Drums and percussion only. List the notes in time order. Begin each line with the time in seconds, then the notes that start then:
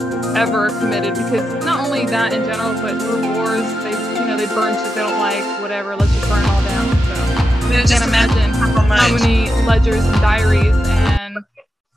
0.11 cabasa
0.23 open hi-hat, cabasa
0.34 cabasa
0.46 cabasa
0.69 cross-stick, open hi-hat, cabasa
0.81 cabasa
0.92 cabasa
1.04 cabasa
1.15 open hi-hat, cabasa
1.27 cabasa
1.38 cross-stick, cabasa
1.50 cabasa
1.61 open hi-hat, cabasa
1.73 cabasa
1.84 open hi-hat, cabasa
1.96 cabasa
2.07 open hi-hat, cabasa
2.19 cabasa
2.30 cabasa
2.54 open hi-hat, cabasa
2.65 cabasa
2.77 cabasa
2.88 cabasa
3.00 open hi-hat, cabasa
3.11 cabasa
3.23 cabasa
3.34 cabasa
3.46 open hi-hat, cabasa
3.58 cabasa
3.69 cabasa
3.81 cabasa
3.92 open hi-hat, cabasa
4.04 cabasa
4.15 cabasa
4.38 open hi-hat, cabasa
4.50 cabasa
4.62 cabasa
4.73 cabasa
4.84 open hi-hat, cabasa
4.96 cabasa
5.08 cabasa
5.19 cabasa
5.31 open hi-hat, cabasa
5.42 cabasa
6.00 kick, crash, cabasa
6.23 cross-stick, open hi-hat, cabasa
6.34 cabasa
6.46 kick, clap, cabasa
6.58 cabasa
6.69 open hi-hat, cabasa
6.81 cabasa
6.92 kick, cross-stick, cabasa
7.04 cabasa
7.15 open hi-hat, cabasa
7.27 cabasa
7.38 kick, clap, cabasa
7.50 cabasa
7.61 open hi-hat, cabasa
7.73 cabasa
7.85 kick, cabasa
8.08 cross-stick, open hi-hat, cabasa
8.19 cabasa
8.30 kick, clap, cabasa
8.42 cabasa
8.54 open hi-hat, cabasa
8.65 cabasa
8.77 kick, cross-stick, cabasa
8.88 cabasa
9.00 open hi-hat, cabasa
9.11 cabasa
9.23 kick, clap, cabasa
9.35 cabasa
9.46 open hi-hat, cabasa
9.58 cabasa
9.69 kick, cabasa
9.92 cross-stick, open hi-hat, cabasa
10.04 cabasa
10.15 kick, clap, cabasa
10.27 cabasa
10.38 open hi-hat, cabasa
10.50 cabasa
10.61 kick, cross-stick, cabasa
10.73 cabasa
10.84 open hi-hat, cabasa
10.96 cabasa
11.07 kick, clap, cabasa